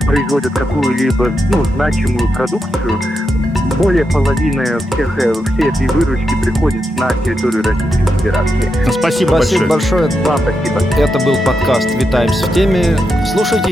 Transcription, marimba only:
0.01 0.10 F#3 medium
0.71 0.81 A3 medium
0.83 0.97 A3 loud
1.10 1.19 C#3 medium
1.25 1.37 E3 loud
1.37 1.78 F#3 medium
1.80 1.91 A3 medium
1.92 2.06 A3 medium
2.19 2.28 F#3 medium
2.89 3.00 A3 medium
3.01 3.15 A3 loud
3.28 3.37 C#3 medium
3.44 3.55 E3 loud
3.56 3.97 F#3 medium
3.98 4.09 A3 medium
4.10 4.25 A3 loud
4.37 4.46 F#3 loud
5.07 5.18 A3 medium
5.19 5.34 A3 loud
5.46 5.55 C#3 medium
5.62 5.73 E3 loud
5.74 6.15 F#3 medium
6.16 6.27 A3 medium
6.28 6.43 A3 loud
6.56 6.64 F#3 medium
7.25 7.36 A3 medium
7.37 7.52 A3 medium
7.64 7.73 C#3 medium
7.79 7.91 E3 loud
7.92 8.33 F#3 medium
8.34 8.45 A3 medium
8.46 8.61 A3 medium
8.73 8.82 F#3 medium
9.43 9.54 A3 medium
9.55 9.70 A3 loud
9.98 10.09 E3 loud
10.10 10.36 F#3 medium
10.37 10.46 C#3 medium
10.52 10.63 A3 medium
10.64 10.79 A3 medium
10.92 11.00 F#3 loud
11.61 11.72 A3 medium
11.73 11.88 A3 loud
12.16 12.28 E3 loud
12.28 12.54 F#3 medium
12.55 12.64 C#3 medium
12.71 12.82 A3 medium
12.83 12.97 A3 medium
13.10 13.19 F#3 medium

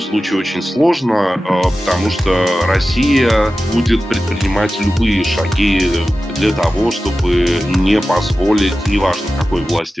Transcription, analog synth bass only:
1.64 1.74 F2 loud
1.92 2.13 F2 loud
2.19 2.30 D#2 loud
2.33 2.44 G#2 loud
2.61 2.98 F2 loud
3.03 3.13 D#2 medium
3.17 3.27 F2 medium
3.44 3.55 F1 medium
3.58 3.69 F1 loud
3.72 3.83 D#2 medium
3.86 3.97 F2 loud
4.14 4.35 F2 loud
4.41 4.52 D#2 loud
4.56 4.66 G#2 loud
4.83 5.20 F2 medium
5.25 5.36 D#2 medium
5.39 5.49 F2 medium
5.67 5.77 F1 medium
5.80 5.91 F1 loud
5.94 6.05 D#2 medium
6.08 6.19 C#2 loud
6.36 6.57 C#2 medium
6.63 6.74 G#1 loud
6.77 6.88 F2 loud
7.05 7.42 C#2 medium
7.47 7.58 G#1 medium
7.61 7.72 C#2 medium
7.88 7.99 C#3 medium
8.02 8.13 C#3 loud
8.16 8.27 G#1 medium
8.30 8.41 C#2 loud
8.58 8.79 C#2 medium
8.85 8.96 G#1 loud
9.00 9.10 F2 loud
9.28 9.64 C#2 loud
9.69 9.79 G#1 medium

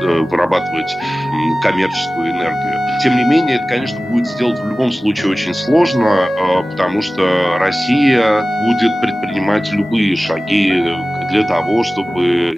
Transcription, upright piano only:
0.00 2.35 F#1 medium
0.00 2.35 F#2 medium
0.00 0.31 C#3 medium
0.10 0.77 F#3 medium
0.32 1.00 C#3 medium
0.56 1.92 A#3 medium
0.78 1.46 F#3 medium
1.02 2.36 C#2 medium
1.02 1.23 C#3 medium
1.25 1.69 C#3 soft
1.48 2.17 F#3 medium
1.71 2.38 C#3 soft
1.94 2.38 A#3 medium
2.18 2.40 F#3 medium
2.43 5.14 C#2 medium
2.64 3.09 G#2 medium
2.88 3.56 C#3 medium
3.11 3.79 G#2 soft
3.35 4.71 E3 medium
3.57 4.24 C#3 soft
3.80 5.13 G#1 medium
3.80 4.01 G#2 medium
4.03 4.48 G#2 soft
4.26 4.93 C#3 medium
4.50 5.16 G#2 medium
4.73 5.16 E3 medium
4.95 5.16 C#3 soft
5.17 7.88 G#1 medium
5.17 7.88 G#2 medium
5.41 5.83 D#3 medium
5.64 6.31 B3 medium
5.85 6.53 D#3 soft
6.10 7.44 D#4 medium
6.32 6.99 B3 medium
6.54 7.88 D#2 medium
6.54 6.77 D#3 medium
6.79 7.22 D#3 medium
7.01 7.67 B3 medium
7.23 7.90 D#3 medium
7.46 7.90 D#4 medium
7.69 7.91 B3 medium
7.92 10.66 G#1 medium
7.92 10.65 G#2 medium
8.14 8.59 D#3 medium
8.38 9.06 G#3 medium
8.61 9.29 D#3 medium
8.83 10.21 B3 medium
9.07 9.76 G#3 medium
9.30 10.65 D#2 medium
9.30 9.53 D#3 medium
9.54 9.98 D#3 soft
9.78 10.45 G#3 medium
10.00 10.67 D#3 medium
10.23 10.68 B3 medium
10.47 10.69 G#3 soft
10.70 12.51 F#1 medium
10.70 12.51 F#2 medium
10.94 11.38 C#3 medium
11.16 11.82 F#3 medium
11.40 12.06 C#3 soft
11.62 12.51 A#3 medium
11.84 12.51 F#3 soft
12.07 12.51 C#2 medium
12.07 12.29 C#3 medium
12.30 12.51 C#3 soft

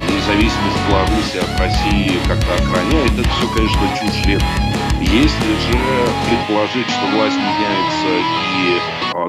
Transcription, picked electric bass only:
0.09 0.39 D#1 medium
0.41 0.72 C#1 medium
0.75 1.06 F#1 loud
1.07 1.23 C#1 medium
1.25 muted picked electric bass stroke soft
1.41 1.57 C#1 medium
1.58 1.73 C#1 medium
1.74 1.90 E1 medium
1.91 2.07 C#1 medium
2.08 2.23 C#1 medium
2.25 2.40 C#1 medium
2.41 2.57 E1 medium
2.58 2.73 C#1 medium
2.75 2.90 A1 medium
2.91 3.06 C#1 medium
3.07 3.23 C#1 medium
3.24 3.40 D#1 medium
3.41 3.56 C#1 medium
3.58 3.73 C#1 medium
3.74 3.89 C#1 loud
3.91 muted picked electric bass stroke soft
4.07 4.22 C#1 medium
4.24 4.39 C#1 medium
4.41 4.56 E1 medium
4.57 4.72 C#1 medium
4.74 4.89 C#1 loud
4.90 5.05 C#1 medium
5.06 5.22 E1 loud
5.23 5.39 A1 loud
5.40 5.71 D#1 medium
5.73 6.04 C#1 medium
6.06 6.37 F#1 medium

